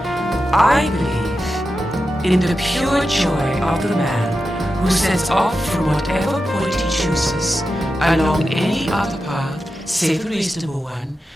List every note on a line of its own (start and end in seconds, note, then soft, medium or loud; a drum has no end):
0.00 0.25 B1 medium
0.00 0.31 F2 medium
0.04 0.55 F4 loud
0.04 0.18 A#4 medium
0.04 0.19 D5 medium
0.04 0.18 F5 medium
0.04 0.17 A5 medium
0.04 pandeiro medium
0.17 0.69 G3 medium
0.17 0.69 A#3 medium
0.17 0.69 D#4 medium
0.17 0.32 D5 soft
0.17 0.32 F5 soft
0.17 0.32 A5 soft
0.17 pandeiro medium
0.32 0.67 C2 loud
0.32 0.84 C3 soft
0.32 0.45 D#4 soft
0.32 0.46 A#4 soft
0.32 0.46 C5 medium
0.32 0.46 D#5 soft
0.32 pandeiro medium
0.46 0.59 A#4 medium
0.46 0.59 C5 medium
0.46 0.59 D#5 medium
0.46 pandeiro soft
0.58 0.72 G4 medium
0.58 muted cavaquinho stroke soft
0.58 pandeiro medium
0.70 0.84 C2 medium
0.70 0.95 G3 medium
0.70 0.96 A#3 medium
0.70 0.96 D#4 medium
0.70 1.00 A4 medium
0.70 0.86 C5 medium
0.70 0.85 D#5 medium
0.70 pandeiro medium
0.74 0.86 A#4 medium
0.86 1.21 C2 medium
0.86 1.38 G2 soft
0.86 0.99 D#4 soft
0.86 1.00 A#4 medium
0.86 1.00 C5 medium
0.86 0.99 D#5 soft
0.86 pandeiro medium
0.99 1.39 G3 medium
0.99 1.39 A#3 medium
0.99 1.39 D#4 medium
0.99 1.40 A#4 loud
0.99 1.26 A#4 soft
0.99 1.25 C5 medium
0.99 1.24 D#5 medium
0.99 pandeiro soft
1.12 pandeiro soft
1.25 1.38 C2 medium
1.25 1.39 A#4 medium
1.25 1.39 C5 medium
1.25 1.38 D#5 medium
1.25 pandeiro medium
1.38 1.74 D2 medium
1.38 1.91 D3 soft
1.38 1.63 F#3 soft
1.38 1.63 A3 soft
1.38 1.53 D4 soft
1.38 1.63 D4 medium
1.38 1.67 F#4 medium
1.38 1.53 A4 soft
1.38 1.53 D5 medium
1.38 1.53 F#5 soft
1.38 pandeiro medium
1.53 1.65 A4 medium
1.53 1.66 D5 medium
1.53 1.66 F#5 medium
1.53 pandeiro soft
1.65 1.83 F#3 medium
1.65 1.83 A3 medium
1.65 1.83 D4 medium
1.65 1.79 G4 medium
1.65 muted cavaquinho stroke soft
1.65 pandeiro medium
1.77 1.94 A1 medium
1.77 1.94 A4 medium
1.77 2.06 A4 medium
1.77 2.06 D5 medium
1.77 2.05 F#5 medium
1.77 pandeiro medium
1.93 2.39 D2 medium
1.93 2.45 A2 medium
1.93 2.30 F#3 medium
1.93 2.30 A3 medium
1.93 2.30 D4 medium
1.93 2.07 A#4 medium
1.93 pandeiro medium
2.07 2.18 A4 medium
2.07 2.19 D5 medium
2.07 2.20 F#5 medium
2.07 pandeiro soft
2.19 2.32 D4 medium
2.19 4.03 G4 loud
2.19 2.32 A4 medium
2.19 2.32 D5 medium
2.19 2.31 F#5 medium
2.19 pandeiro medium
2.32 2.83 F3 medium
2.32 2.83 A#3 medium
2.32 2.83 D4 medium
2.32 2.46 A4 soft
2.32 2.46 D5 soft
2.32 2.45 F#5 soft
2.32 pandeiro medium
2.47 2.82 G1 medium
2.47 2.98 G2 medium
2.47 2.60 G4 soft
2.47 2.60 A#4 soft
2.47 2.60 D5 soft
2.47 2.60 F5 soft
2.47 pandeiro medium
2.61 2.72 A#4 medium
2.61 2.73 D5 medium
2.61 2.73 F5 medium
2.61 pandeiro soft
2.73 2.87 D4 medium
2.73 muted cavaquinho stroke soft
2.73 pandeiro medium
2.86 2.98 G1 medium
2.86 3.09 F3 medium
2.86 3.10 A#3 medium
2.86 3.03 C4 medium
2.86 3.10 D4 medium
2.86 3.00 A#4 soft
2.86 3.00 D5 medium
2.86 2.99 F5 medium
2.86 pandeiro medium
3.00 3.35 G1 medium
3.00 3.51 D3 soft
3.00 3.41 D4 medium
3.00 3.13 G4 medium
3.00 3.13 A#4 medium
3.00 3.14 D5 medium
3.00 3.14 F5 medium
3.00 pandeiro medium
3.14 3.37 F3 medium
3.14 3.37 A#3 medium
3.14 3.37 D4 medium
3.14 3.39 A#4 soft
3.14 3.39 D5 medium
3.14 3.38 F5 medium
3.14 pandeiro soft
3.26 pandeiro medium
3.39 3.51 D2 medium
3.39 3.76 F3 medium
3.39 3.76 A#3 medium
3.39 3.76 D4 medium
3.39 3.55 D#4 medium
3.39 3.53 A#4 medium
3.39 3.53 D5 medium
3.39 3.52 F5 medium
3.39 pandeiro medium
3.53 3.77 G1 medium
3.53 4.05 G2 medium
3.53 3.69 F4 medium
3.53 3.67 G4 soft
3.53 3.67 A#4 soft
3.53 3.67 D5 soft
3.53 3.66 F5 medium
3.53 pandeiro medium
3.67 3.95 D#4 loud
3.67 3.80 A#4 medium
3.67 3.80 D5 medium
3.67 3.80 F5 medium
3.67 pandeiro soft
3.80 4.05 A#1 medium
3.80 4.03 F3 medium
3.80 4.03 A#3 medium
3.80 4.03 D4 medium
3.80 muted cavaquinho stroke soft
3.80 pandeiro medium
3.92 4.09 D4 medium
3.92 4.20 A#4 medium
3.92 4.20 D5 medium
3.92 4.19 F5 medium
3.92 pandeiro medium
4.07 4.32 A1 medium
4.07 4.58 D3 medium
4.07 4.43 F3 medium
4.07 4.44 A#3 medium
4.07 4.23 C4 medium
4.07 4.32 D4 medium
4.07 4.44 D4 medium
4.07 pandeiro medium
4.21 4.61 A#3 medium
4.21 4.34 A#4 soft
4.21 4.34 D5 medium
4.21 4.34 F5 medium
4.21 pandeiro soft
4.32 4.58 G1 medium
4.32 4.83 F4 medium
4.32 4.47 G4 medium
4.32 4.46 A#4 medium
4.32 4.46 D5 medium
4.32 pandeiro medium
4.36 4.46 F5 medium
4.45 4.96 F3 medium
4.45 4.96 A#3 medium
4.45 4.96 D4 medium
4.45 4.60 A#4 soft
4.45 4.60 D5 soft
4.45 4.60 F5 soft
4.45 pandeiro medium
4.60 4.95 G1 medium
4.60 5.12 G2 medium
4.60 4.73 G4 medium
4.60 4.74 A#4 medium
4.60 4.74 D5 medium
4.60 4.73 F5 medium
4.60 pandeiro medium
4.74 4.86 A#4 soft
4.74 4.87 D5 soft
4.74 4.87 F5 soft
4.74 pandeiro soft
4.86 4.98 G4 soft
4.86 5.00 G4 medium
4.86 4.98 A#4 soft
4.86 4.98 D5 medium
4.86 4.99 F5 medium
4.86 pandeiro medium
4.99 5.12 D2 medium
4.99 5.23 F3 medium
4.99 5.23 A#3 medium
4.99 5.23 D4 medium
4.99 5.09 G4 medium
4.99 5.13 A4 medium
4.99 5.09 A#4 medium
4.99 5.09 D5 medium
4.99 5.10 F5 medium
4.99 pandeiro medium
5.14 5.37 G1 medium
5.14 5.65 D3 medium
5.14 5.27 A#4 loud
5.14 pandeiro medium
5.27 5.50 F3 medium
5.27 5.51 A#3 medium
5.27 5.51 D4 medium
5.27 5.54 A#4 loud
5.27 5.39 A#4 soft
5.27 5.40 D5 soft
5.27 5.40 F5 soft
5.27 pandeiro soft
5.40 5.66 G4 medium
5.40 5.67 A#4 medium
5.40 5.67 D5 medium
5.40 5.67 F5 medium
5.40 pandeiro medium
5.52 5.65 G1 medium
5.52 6.03 D#3 medium
5.52 6.03 A#3 medium
5.52 6.04 C4 medium
5.52 5.67 C5 loud
5.52 pandeiro medium
5.67 6.13 G1 medium
5.67 6.19 G2 medium
5.67 5.92 D#4 medium
5.67 5.93 A#4 medium
5.67 5.93 C5 medium
5.67 5.84 D5 medium
5.67 5.94 D#5 medium
5.67 pandeiro medium
5.81 5.95 C5 loud
5.81 pandeiro soft
5.93 6.05 D#4 soft
5.93 6.06 A#4 medium
5.93 6.05 A#4 soft
5.93 6.05 C5 soft
5.93 6.06 D#5 medium
5.93 pandeiro medium
6.06 6.30 D#3 medium
6.06 6.30 A#3 medium
6.06 6.30 C4 medium
6.06 6.16 D#4 medium
6.06 6.16 A#4 medium
6.06 6.32 A#4 medium
6.06 6.16 C5 medium
6.06 6.17 D#5 medium
6.06 pandeiro medium
6.21 6.55 G2 medium
6.21 6.73 G2 medium
6.21 pandeiro medium
6.34 6.58 D#3 medium
6.34 6.58 A#3 medium
6.34 6.58 C4 medium
6.34 6.46 A#4 soft
6.34 6.47 C5 soft
6.34 6.47 D5 medium
6.34 6.47 D#5 medium
6.34 pandeiro soft
6.46 6.60 D#4 medium
6.46 6.60 A#4 medium
6.46 6.60 C5 loud
6.46 6.59 C5 medium
6.46 6.59 D#5 medium
6.46 pandeiro medium
6.59 6.72 G1 medium
6.59 7.10 F3 medium
6.59 7.11 C4 medium
6.59 7.11 D#4 medium
6.59 6.74 A#4 soft
6.59 6.73 C5 soft
6.59 7.04 C5 loud
6.59 6.73 D#5 soft
6.59 pandeiro medium
6.73 7.08 A1 medium
6.73 7.26 A2 medium
6.73 6.87 F4 medium
6.73 6.87 A4 medium
6.73 6.88 C5 medium
6.73 6.88 D#5 medium
6.73 pandeiro medium
6.88 6.99 A4 soft
6.88 7.00 C5 soft
6.88 7.00 D#5 soft
6.88 pandeiro soft
7.00 7.11 F4 medium
7.00 7.12 A4 soft
7.00 7.55 A#4 loud
7.00 7.12 C5 medium
7.00 7.13 D#5 medium
7.00 pandeiro medium
7.12 7.25 C2 medium
7.12 7.37 F3 medium
7.12 7.37 C4 medium
7.12 7.37 D#4 medium
7.12 7.23 F4 medium
7.12 7.23 A4 medium
7.12 7.23 C5 medium
7.12 7.23 D#5 medium
7.12 pandeiro medium
7.26 7.66 A1 medium
7.26 7.79 A2 medium
7.26 pandeiro medium
7.41 7.65 F3 medium
7.41 7.65 C4 medium
7.41 7.65 D#4 medium
7.41 7.52 A4 soft
7.41 7.53 C5 soft
7.41 7.54 D#5 medium
7.41 pandeiro soft
7.53 7.80 F4 medium
7.53 7.80 A4 medium
7.53 7.70 A4 medium
7.53 7.80 C5 medium
7.53 7.81 D#5 medium
7.53 pandeiro medium
7.66 7.79 A#1 medium
7.66 8.17 G3 medium
7.66 8.17 A#3 medium
7.66 8.17 E4 medium
7.66 8.49 G4 medium
7.66 pandeiro medium
7.81 8.27 C2 loud
7.81 8.32 C3 medium
7.81 8.06 E4 medium
7.81 8.07 A#4 medium
7.81 8.07 C5 medium
7.81 8.08 E5 medium
7.81 pandeiro medium
7.95 pandeiro soft
8.06 8.19 E4 medium
8.06 8.19 A#4 medium
8.06 8.19 C5 medium
8.06 8.20 E5 medium
8.06 pandeiro medium
8.19 8.44 G3 medium
8.19 8.44 A#3 medium
8.19 8.30 E4 medium
8.19 8.44 E4 medium
8.19 8.30 A#4 medium
8.19 8.30 C5 medium
8.19 8.30 E5 medium
8.19 pandeiro medium
8.34 8.86 G2 medium
8.34 8.69 C3 medium
8.34 pandeiro loud
8.48 8.71 G3 medium
8.48 8.71 A#3 medium
8.48 8.71 E4 medium
8.48 8.60 A#4 soft
8.48 8.61 C5 medium
8.48 8.61 E5 soft
8.48 pandeiro soft
8.60 8.74 E4 medium
8.60 8.74 A#4 medium
8.60 8.73 C5 medium
8.60 8.72 E5 medium
8.60 pandeiro medium
8.73 8.86 A1 medium
8.73 8.87 F3 medium
8.73 8.88 A#3 medium
8.73 8.88 D4 medium
8.73 8.88 A#4 soft
8.73 8.87 C5 soft
8.73 8.87 E5 medium
8.73 pandeiro medium
8.88 9.13 G1 medium
8.88 9.66 G2 medium
8.88 9.66 F3 medium
8.88 9.13 A#3 medium
8.88 9.66 A#3 medium
8.88 9.66 D4 medium
8.88 9.10 G4 medium
8.88 9.10 A#4 medium
8.88 9.11 D5 medium
8.88 9.11 F5 medium
8.88 pandeiro loud